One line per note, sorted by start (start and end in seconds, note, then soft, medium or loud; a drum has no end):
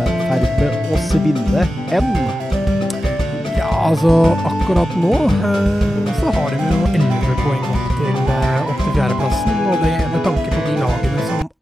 0.00 1.45 E5 medium
0.06 0.56 F3 medium
0.06 0.39 F3 loud
0.06 0.21 C4 medium
0.06 0.21 D4 medium
0.06 0.22 A4 medium
0.06 kick medium
0.06 cross-stick medium
0.06 ride soft
0.20 cross-stick medium
0.31 0.66 C4 soft
0.31 0.67 D4 medium
0.31 0.67 A4 medium
0.31 ride soft
0.41 0.54 A2 medium
0.41 kick medium
0.41 cross-stick medium
0.41 ride soft
0.58 0.92 A2 medium
0.58 1.08 F3 soft
0.58 kick medium
0.58 ride soft
0.71 1.06 C4 medium
0.71 1.06 D4 medium
0.71 1.07 A4 medium
0.71 cross-stick medium
0.83 ride soft
0.93 1.06 F3 medium
0.93 kick medium
0.93 cross-stick medium
0.93 ride soft
1.10 1.60 G3 medium
1.10 1.44 G3 medium
1.10 1.26 B3 medium
1.10 1.26 D4 medium
1.10 1.26 G4 medium
1.10 kick medium
1.10 cross-stick medium
1.10 ride soft
1.35 1.71 B3 medium
1.35 1.71 D4 medium
1.35 1.71 G4 medium
1.35 cross-stick medium
1.35 ride soft
1.46 1.58 G3 medium
1.46 kick medium
1.46 ride soft
1.62 2.07 D3 medium
1.62 2.12 D3 medium
1.62 kick medium
1.62 cross-stick medium
1.62 ride soft
1.76 2.11 B3 medium
1.76 2.11 D4 medium
1.76 2.11 G4 medium
1.87 2.00 F5 medium
1.87 cross-stick medium
1.87 ride soft
2.00 2.41 G5 medium
2.00 kick medium
2.00 ride soft
2.15 2.48 C3 loud
2.15 2.65 C3 medium
2.15 2.31 C4 medium
2.15 2.31 E4 medium
2.15 2.31 G4 medium
2.15 kick medium
2.15 cross-stick medium
2.15 ride medium
2.28 cross-stick medium
2.40 2.65 C4 soft
2.40 2.65 E4 soft
2.40 2.66 G4 medium
2.40 2.52 E5 medium
2.40 ride soft
2.50 2.63 G3 medium
2.50 2.90 D5 medium
2.50 kick medium
2.50 cross-stick medium
2.50 ride soft
2.67 3.17 G2 soft
2.67 3.01 G3 medium
2.67 kick medium
2.67 ride soft
2.81 3.16 C4 medium
2.81 3.16 E4 medium
2.81 3.16 G4 medium
2.81 cross-stick medium
2.92 2.98 E5 medium
2.92 ride soft
3.02 3.15 C3 medium
3.02 3.42 D5 medium
3.02 kick medium
3.02 cross-stick medium
3.02 ride soft
3.19 3.69 D3 medium
3.19 3.53 D3 medium
3.19 3.41 A3 medium
3.19 3.42 D4 medium
3.19 3.42 F#4 medium
3.19 kick medium
3.19 cross-stick medium
3.19 ride soft
3.44 3.80 A3 medium
3.44 3.81 D4 soft
3.44 3.81 F#4 medium
3.44 3.93 E5 loud
3.44 cross-stick medium
3.44 ride soft
3.55 3.67 D3 medium
3.55 kick medium
3.55 ride soft
3.72 4.21 A2 medium
3.72 4.16 A2 medium
3.72 kick medium
3.72 cross-stick medium
3.72 ride soft
3.85 4.07 A3 medium
3.85 4.07 D4 medium
3.85 4.08 F#4 medium
3.97 5.50 A5 loud
3.97 cross-stick medium
3.97 ride soft
4.09 4.45 B3 medium
4.09 4.45 D4 medium
4.09 4.45 A4 medium
4.09 kick medium
4.09 ride soft
4.24 4.57 G2 medium
4.24 4.74 G3 medium
4.24 kick medium
4.24 cross-stick medium
4.24 ride soft
4.38 cross-stick medium
4.49 4.85 B3 medium
4.49 4.85 D4 medium
4.49 4.85 A4 medium
4.49 ride soft
4.59 4.72 D3 medium
4.59 kick medium
4.59 cross-stick medium
4.59 ride soft
4.76 5.10 D3 medium
4.76 5.26 D3 medium
4.76 kick medium
4.76 ride soft
4.90 5.25 B3 medium
4.90 5.25 D4 medium
4.90 5.26 A4 medium
4.90 cross-stick medium
5.01 ride soft
5.11 5.24 D3 medium
5.11 kick medium
5.11 cross-stick medium
5.11 ride soft
5.29 5.51 G2 medium
5.29 5.79 G3 medium
5.29 5.51 B3 medium
5.29 5.51 D4 medium
5.29 5.51 A4 medium
5.29 kick medium
5.29 cross-stick medium
5.29 ride soft
5.54 5.78 G2 medium
5.54 5.89 B3 medium
5.54 5.90 D4 soft
5.54 5.90 A4 medium
5.54 cross-stick medium
5.54 ride soft
5.66 kick medium
5.66 ride soft
5.81 6.05 A2 medium
5.81 6.31 D3 medium
5.81 kick medium
5.81 cross-stick medium
5.81 ride soft
5.95 6.29 B3 medium
5.95 6.30 D4 medium
5.95 6.30 A4 medium
6.06 6.30 B2 medium
6.06 6.20 F5 medium
6.06 cross-stick medium
6.06 ride soft
6.18 6.60 E5 medium
6.18 kick medium
6.18 ride soft
6.33 6.67 C3 medium
6.33 6.83 C3 medium
6.33 6.56 G3 medium
6.33 6.56 B3 medium
6.33 6.57 E4 medium
6.33 6.56 E4 medium
6.33 6.58 B4 medium
6.33 6.57 C5 medium
6.33 6.58 E5 medium
6.33 kick medium
6.33 cross-stick medium
6.33 ride soft
6.47 cross-stick medium
6.58 6.84 G3 medium
6.58 6.84 B3 medium
6.58 6.70 E4 soft
6.58 6.84 E4 medium
6.58 6.70 B4 medium
6.58 6.70 C5 medium
6.58 6.70 E5 soft
6.58 6.72 G5 medium
6.58 ride soft
6.69 6.81 G3 medium
6.69 6.81 E4 medium
6.69 6.81 B4 medium
6.69 6.81 C5 medium
6.69 6.81 E5 medium
6.69 7.01 F5 medium
6.69 kick medium
6.69 cross-stick medium
6.69 ride medium
6.86 7.36 G2 medium
6.86 7.19 G3 medium
6.86 kick medium
6.86 ride soft
6.99 7.21 G3 medium
6.99 7.21 B3 medium
6.99 7.22 E4 medium
6.99 7.10 B4 soft
6.99 7.09 C5 soft
6.99 7.11 E5 medium
6.99 7.10 E5 soft
6.99 cross-stick medium
7.10 7.23 E4 medium
7.10 7.22 B4 medium
7.10 7.23 C5 medium
7.10 7.22 E5 medium
7.10 7.22 G5 medium
7.10 ride soft
7.21 7.34 C3 medium
7.21 7.59 G3 medium
7.21 7.59 D4 medium
7.21 7.59 F4 medium
7.21 7.36 B4 soft
7.21 7.36 C5 soft
7.21 7.36 E5 soft
7.21 7.64 B5 medium
7.21 kick medium
7.21 cross-stick medium
7.21 ride soft
7.37 7.71 B2 medium
7.37 7.88 B2 medium
7.37 7.61 F4 medium
7.37 7.62 G4 medium
7.37 7.63 B4 medium
7.37 7.63 D5 medium
7.37 kick medium
7.37 cross-stick medium
7.37 ride soft
7.62 7.88 G3 medium
7.62 7.88 D4 medium
7.62 7.74 F4 soft
7.62 7.88 F4 medium
7.62 7.74 G4 medium
7.62 7.75 B4 medium
7.62 7.75 D5 medium
7.62 7.76 A5 medium
7.62 cross-stick medium
7.62 ride soft
7.73 7.86 B2 medium
7.73 7.85 F4 medium
7.73 7.85 G4 medium
7.73 7.85 B4 medium
7.73 7.86 D5 medium
7.73 8.16 B5 loud
7.73 kick medium
7.73 ride soft
7.90 8.34 B2 medium
7.90 8.40 B2 medium
7.90 kick medium
7.90 cross-stick medium
7.90 ride soft
8.04 8.25 G3 medium
8.04 8.26 D4 medium
8.04 8.26 F4 medium
8.04 8.14 G4 medium
8.04 8.15 B4 medium
8.04 8.15 D5 medium
8.15 8.27 F4 medium
8.15 8.27 G4 medium
8.15 8.27 B4 medium
8.15 8.26 D5 medium
8.15 8.28 G5 medium
8.15 cross-stick medium
8.15 ride soft
8.26 8.63 B3 medium
8.26 8.64 E4 medium
8.26 8.41 G4 soft
8.26 8.64 G4 medium
8.26 8.40 B4 soft
8.26 8.40 D5 medium
8.26 8.68 A5 loud
8.26 kick medium
8.26 ride soft
8.42 8.76 C3 loud
8.42 8.92 C3 medium
8.42 8.66 E4 medium
8.42 8.67 B4 medium
8.42 8.66 C5 medium
8.42 8.67 E5 medium
8.42 kick medium
8.42 cross-stick medium
8.42 ride soft
8.56 cross-stick medium
8.66 9.03 B3 medium
8.66 8.78 E4 soft
8.66 9.03 E4 medium
8.66 9.03 G4 medium
8.66 8.79 B4 medium
8.66 8.78 C5 medium
8.66 8.79 E5 medium
8.66 8.78 B5 medium
8.66 ride soft
8.78 8.90 G3 medium
8.78 8.89 E4 medium
8.78 8.90 B4 medium
8.78 8.90 C5 medium
8.78 8.90 E5 medium
8.78 8.95 C6 medium
8.78 kick medium
8.78 cross-stick medium
8.78 ride soft
8.94 9.44 G2 medium
8.94 9.28 G3 medium
8.94 9.09 B5 medium
8.94 kick medium
8.94 ride soft
9.08 9.43 B3 medium
9.08 9.43 E4 medium
9.08 9.43 G4 medium
9.08 9.19 B4 soft
9.08 9.19 C5 soft
9.08 9.20 E5 soft
9.08 9.21 C6 loud
9.08 cross-stick medium
9.19 9.32 E4 medium
9.19 9.31 B4 medium
9.19 9.32 C5 medium
9.19 9.30 E5 medium
9.19 10.23 G#5 loud
9.19 ride soft
9.30 9.43 D3 medium
9.30 9.45 B4 soft
9.30 9.46 C5 soft
9.30 9.45 E5 soft
9.30 kick medium
9.30 cross-stick medium
9.30 ride soft
9.46 9.80 E3 medium
9.46 9.97 E3 medium
9.46 9.69 B3 medium
9.46 9.70 D4 medium
9.46 9.69 D4 medium
9.46 9.71 G#4 medium
9.46 9.69 G#4 medium
9.46 9.71 B4 medium
9.46 9.71 E5 medium
9.46 kick medium
9.46 cross-stick medium
9.46 ride soft
9.71 9.97 B3 medium
9.71 9.82 D4 soft
9.71 9.97 D4 medium
9.71 9.83 G#4 soft
9.71 9.97 G#4 medium
9.71 9.83 B4 medium
9.71 9.83 E5 medium
9.71 cross-stick medium
9.71 ride soft
9.82 9.95 E3 medium
9.82 9.94 D4 medium
9.82 9.94 G#4 medium
9.82 9.94 B4 medium
9.82 9.94 E5 medium
9.82 kick medium
9.82 ride soft
9.99 10.49 B2 medium
9.99 10.43 E3 medium
9.99 kick medium
9.99 cross-stick medium
9.99 ride soft
10.12 10.48 B3 medium
10.12 10.48 D4 medium
10.12 10.23 G#4 medium
10.12 10.48 G#4 medium
10.12 10.24 B4 medium
10.12 10.24 E5 medium
10.24 10.36 D4 soft
10.24 10.36 G#4 medium
10.24 10.36 B4 medium
10.24 10.35 E5 medium
10.24 10.37 F5 medium
10.24 cross-stick medium
10.24 ride soft
10.36 10.50 G#4 soft
10.36 10.50 B4 soft
10.36 10.77 E5 medium
10.36 10.49 E5 soft
10.36 kick medium
10.36 ride soft
10.51 11.01 A2 medium
10.51 10.85 E3 loud
10.51 10.73 E3 medium
10.51 10.74 A3 medium
10.51 10.74 C4 medium
10.51 10.74 E4 medium
10.51 10.74 A4 medium
10.51 10.76 B4 medium
10.51 10.75 C5 medium
10.51 10.76 A5 medium
10.51 kick medium
10.51 cross-stick medium
10.51 ride soft
10.65 cross-stick medium
10.76 11.01 E3 medium
10.76 11.02 A3 medium
10.76 11.02 C4 medium
10.76 11.02 E4 medium
10.76 10.87 A4 medium
10.76 11.02 A4 medium
10.76 10.88 B4 medium
10.76 10.88 C5 medium
10.76 10.88 G5 medium
10.76 10.88 A5 medium
10.76 ride soft
10.87 11.00 E3 medium
10.87 10.98 A4 medium
10.87 10.99 B4 medium
10.87 10.99 C5 medium
10.87 11.19 F5 medium
10.87 10.99 A5 medium
10.87 kick medium
10.87 cross-stick medium
10.87 ride soft
11.04 11.42 A2 medium
11.04 11.37 E3 medium
11.04 kick medium
11.04 ride medium
11.17 11.42 E3 medium
11.17 11.42 A3 medium
11.17 11.42 C4 medium
11.17 11.42 E4 medium
11.17 11.42 A4 medium
11.17 11.28 B4 soft
11.17 11.27 C5 soft
11.17 11.30 E5 medium
11.17 11.28 A5 soft
11.17 cross-stick medium
11.28 11.41 A4 medium
11.28 11.40 B4 medium
11.28 11.40 C5 medium
11.28 11.42 G5 medium
11.28 11.39 A5 medium
11.28 ride medium
11.39 11.42 E3 medium